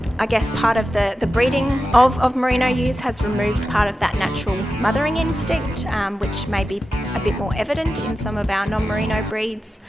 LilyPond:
<<
  \new Staff \with { instrumentName = "Overdriven electric guitar" } { \clef bass \time 4/4 \key e \minor \tempo 4 = 129 e,16 r8 d8 r16 e,8 r8 e,16 e,8. g,8 | e,16 e,8 r8 g,8 e,16 e,16 r8 d16 b,8 e,16 e,16~ | e,16 r8 d8 r16 a,16 e,16 a,4 b,16 g,16 a,8 | e,16 e,8 r8 g,8 e,16 e,16 r8 d16 b,8 e,16 e,16~ |
e,16 r8 d8 r16 e,8 r8 e,16 e,8. g,8 | }
  \new Staff \with { instrumentName = "Fingered electric bass" } { \clef bass \time 4/4 \key e \minor e,,16 r8 d,8 r16 e,,8 r8 e,,16 e,,8. g,,8 | e,,16 e,,8 r8 g,,8 e,,16 e,,16 r8 d,16 b,,8 e,,16 e,,16~ | e,,16 r8 d,8 r16 a,,16 e,,16 a,,4 b,,16 g,,16 a,,8 | e,,16 e,,8 r8 g,,8 e,,16 e,,16 r8 d,16 b,,8 e,,16 e,,16~ |
e,,16 r8 d,8 r16 e,,8 r8 e,,16 e,,8. g,,8 | }
  \new DrumStaff \with { instrumentName = "Drums" } \drummode { \time 4/4 <bd tomfh>8 <tomfh toml>16 bd16 <sn toml>16 tomfh8. <bd tomfh>8 tomfh16 bd16 toml16 <tomfh toml>16 bd8 | <bd tomfh>8 tomfh8 r16 <bd tomfh>8. <bd tomfh>8 tomfh16 bd16 r16 tomfh16 bd8 | <bd tomfh>8 <tomfh toml>16 bd16 <sn toml>16 tomfh16 bd8 tomfh8 tomfh8 <bd toml>16 <tomfh toml>16 tommh16 bd16 | <bd tomfh>8 tomfh8 r16 <bd tomfh>8. <bd tomfh>8 tomfh16 bd16 r16 tomfh16 bd8 |
<bd tomfh>8 <tomfh toml>16 bd16 <sn toml>16 tomfh8. <bd tomfh>8 tomfh16 bd16 toml16 <tomfh toml>16 bd8 | }
>>